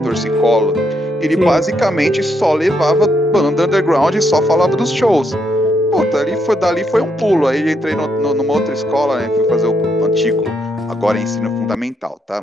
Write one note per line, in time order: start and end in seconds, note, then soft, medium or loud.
0.00 0.10 E3 medium
0.00 0.11 A3 medium
0.00 0.11 C4 soft
0.00 0.11 G4 medium
0.00 0.11 A4 medium
0.11 2.68 D3 medium
0.11 0.74 A3 soft
0.11 2.72 E4 soft
0.11 2.04 F4 soft
0.11 0.76 A4 medium
0.75 3.34 A3 medium
0.75 1.40 C5 medium
1.41 2.70 C5 loud
1.72 2.69 A2 medium
2.05 3.01 G4 medium
2.69 5.32 D3 medium
2.69 3.67 A4 medium
3.04 3.67 F4 medium
3.34 5.97 A3 medium
3.68 4.58 G4 medium
4.01 5.25 A4 medium
4.32 4.65 A2 medium
4.59 4.66 F4 medium
4.65 4.98 C3 medium
4.65 5.32 G4 medium
4.98 5.31 A#2 soft
5.31 7.89 A2 medium
5.31 5.99 A4 medium
5.64 6.30 E4 soft
5.97 7.87 A3 medium
5.97 6.63 C5 medium
6.31 7.27 E4 soft
6.64 7.92 C5 medium
6.94 7.87 E3 medium
7.29 8.23 G4 medium
7.91 10.44 A2 medium
7.91 8.56 A4 medium
8.24 8.86 E4 soft
8.54 10.41 A3 medium
8.54 9.19 C5 medium
8.87 10.45 E4 soft
9.20 9.82 A4 medium
9.49 10.41 E3 medium
9.84 10.46 A4 medium
10.45 11.75 A#2 medium
10.45 11.09 A#4 medium
10.78 11.75 F4 soft
11.08 11.75 A#3 medium
11.08 11.73 C5 medium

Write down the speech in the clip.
Torcicolo, ele Sim. basicamente só levava banda underground e só falava dos shows. Puta, ali foi, dali foi um pulo. Aí entrei no, no- numa outra escola, né? Fui fazer o antigo, agora é ensino fundamental, tá?